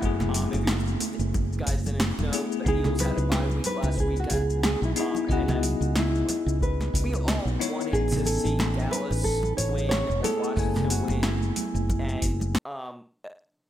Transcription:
Already playing: B3 E4 G#4, downlifter
0.00 F#1 A3 B3 E4 F#4, kick, shaker
0.05 G#4
0.20 snare, muted conga, low conga, shaker
0.34 open hi-hat, high conga, shaker
0.53 F#1, muted conga, shaker
0.67 snare, shaker
0.87 shaker
1.00 open hi-hat, muted conga, high conga, shaker
1.19 F#1, shaker
1.34 kick, muted conga, shaker
1.53 shaker
1.67 F#1, kick, open hi-hat, shaker
1.86 muted conga, high conga, shaker
2.00 snare, shaker
2.19 E1, muted conga, shaker
2.32 A3 B3 E4 G#4, open hi-hat, shaker
2.52 shaker
2.64 C#2 B3 D#4 E4, kick, muted conga, shaker
2.68 G#4
2.84 snare, low conga, shaker
2.99 B4, open hi-hat, muted conga, high conga, shaker
3.17 C#2, shaker
3.32 snare, shaker
3.50 muted conga, shaker
3.64 B4, open hi-hat, high conga, shaker
3.83 C#2, muted conga, shaker
3.97 G#4, kick, shaker
4.16 F#4, shaker
4.30 C#2 G#4, kick, open hi-hat, muted conga, shaker
4.50 shaker
4.63 G#4, snare, muted conga, shaker
4.82 B1 E4, shaker
4.96 B3 D#4 E4 G#4, open hi-hat, shaker
5.15 muted conga, shaker
5.27 C#2 B3 E4 D#5, kick, shaker
5.31 F#4 G#4
5.48 snare, muted conga, low conga, shaker
5.63 open hi-hat, high conga, shaker
5.81 C#2, shaker
5.96 E4, snare, muted conga, shaker
6.15 shaker
6.29 open hi-hat, muted conga, high conga, shaker
6.46 C#2, shaker
6.61 B4, kick, shaker
6.80 snare, muted conga, shaker
6.94 C#2, kick, open hi-hat, shaker
7.13 muted conga, high conga, shaker
7.28 snare, shaker
7.45 B1, shaker
7.59 B3 D#4 E4 C#5, open hi-hat, muted conga, shaker
7.81 shaker
7.91 A1 B3 C#4 D#4 G#4, kick, shaker
7.96 G#5
8.12 snare, low conga, shaker
8.25 A4, open hi-hat, muted conga, high conga, shaker
8.45 A1, shaker
8.59 snare, muted conga, shaker
8.79 shaker
8.91 B4, open hi-hat, high conga, shaker
9.11 A1, muted conga, shaker
9.24 A4, kick, shaker
9.43 muted conga, shaker
9.57 A1 C#5, kick, open hi-hat, shaker
9.78 shaker
9.89 C#5, snare, muted conga, shaker
10.10 E1, shaker
10.23 A3 B3 E4 G#4 A4, open hi-hat, muted conga, shaker
10.44 shaker
10.56 F#1 A3 B3 E4 G#5, kick, shaker
10.76 snare, muted conga, low conga, shaker
10.90 F#4, open hi-hat, high conga, shaker
11.08 F#1, muted conga, shaker
11.23 E4, snare, shaker
11.42 shaker
11.56 open hi-hat, muted conga, high conga, shaker
11.74 F#1, shaker
11.89 kick, muted conga, shaker
12.09 shaker
12.22 F#1, kick, open hi-hat, shaker
12.41 muted conga, high conga, shaker
12.55 snare

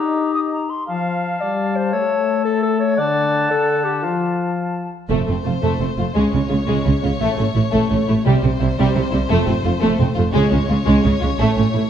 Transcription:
Already playing: D#4 G4 D#5 A#5
0.34 D#6
0.52 A#5
0.70 C6
0.87 F3 F5 A5
1.41 G3 D5
1.76 C5
1.93 A3 C#5 E5
2.45 A4
2.63 A4
2.80 C#5
2.97 D3 D5 F#5 A5
3.50 D3 A4
3.84 G4
4.03 F3 F4 F5
5.10 F1 F2 A3 C5
5.28 F1 F2 A3 C4
5.44 F1 F2 A3 F4
5.62 F1 F2 A3
5.80 F1 F2 A3 C4
5.97 F1 F2 A3 F4
6.14 C#2 C#3 G#3 C#5
6.32 C#2 C#3 G#3 C#4
6.49 C#2 C#3 G#3 F4
6.66 C#2 C#3 G#3
6.84 C#2 C#3 G#3 C#4
7.03 C#2 C#3 G#3 F4
7.20 A1 A2 A3
7.37 A1 A2 A3 C#4
7.55 A1 A2 A3 E4
7.72 A1 A2 A3
7.89 A1 A2 A3 C#4
8.07 A1 A2 A3 E4
8.24 C2 C3 G3 C5
8.43 C2 C3 G3 C4
8.60 C2 C3 G3 E4
8.78 C2 C3 G3
8.95 C2 C3 G3 C4
9.11 C2 C3 G3 E4
9.29 F1 F2 A3
9.46 F1 F2 A3 C4
9.64 F1 F2 A3 F4
9.81 F1 F2 A3
10.00 F1 F2 A3 C4
10.15 F1 F2 A3 F4
10.33 C#2 C#3 G#3 C#5
10.51 C#2 C#3 G#3 C#4
10.68 C#2 C#3 G#3 F4
10.84 C#2 C#3 G#3
11.03 C#2 C#3 G#3 C#4
11.20 C#2 C#3 G#3 F4
11.38 A1 A2 A3
11.57 A1 A2 A3 C#4
11.74 A1 A2 A3 E4

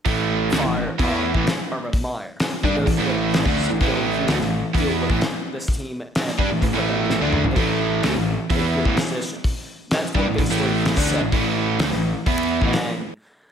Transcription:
0.06 A1 A2 E3 A3, kick, open hi-hat
0.52 D2 D3 A3, snare, open hi-hat
0.65 A1 A2 E3
0.99 E2 E3 B3 E4, kick, open hi-hat
1.35 A1 A2 E3, kick
1.47 snare, open hi-hat
1.93 kick, open hi-hat
2.40 snare, open hi-hat
2.63 G2 G3 D4, kick
2.75 A1 A2 E3
2.87 A1 A2 E3, kick, open hi-hat
2.99 A1 A2 E3 A3
3.34 snare, open hi-hat
3.45 D2 D3 A3 D4, kick
3.69 A1 A2 E3
3.80 A1 A2 E3 A3, kick, open hi-hat
4.28 D2 D3 A3, snare, open hi-hat
4.40 A1 A2 E3, snare
4.74 E2 E3 B3 E4, kick, open hi-hat
5.10 A1 A2 E3, kick
5.21 snare, open hi-hat
5.68 kick, open hi-hat
6.15 snare, open hi-hat
6.27 snare
6.38 G2 G3 D4, kick
6.50 A1 A2 E3
6.61 A1 A2 E3, kick, open hi-hat
6.73 A1 A2 E3 A3
7.10 snare
7.20 D2 D3 A3 D4
7.33 mid tom
7.44 A1 A2 E3, floor tom
7.56 A1 A2 E3 A3, kick, open hi-hat
8.03 D2 D3 A3, snare, open hi-hat
8.15 A1 A2 E3
8.50 E2 E3 B3 E4, kick, open hi-hat
8.85 A1 A2 E3, kick
8.97 snare, open hi-hat
9.44 kick, open hi-hat
9.91 snare, open hi-hat
10.15 G2 G3 D4, kick
10.26 A1 A2 E3
10.38 A1 A2 E3, kick, open hi-hat
10.50 A1 A2 E3 A3
10.86 snare, open hi-hat
10.96 D2 D3 A3 D4, kick
11.20 A1 A2 E3
11.32 A1 A2 E3 A3, kick, open hi-hat
11.79 D2 D3 A3, snare, open hi-hat
11.92 A1 A2 E3, snare
12.26 E2 E3 B3 E4, kick, open hi-hat
12.61 A1 A2 E3, kick
12.73 snare, open hi-hat

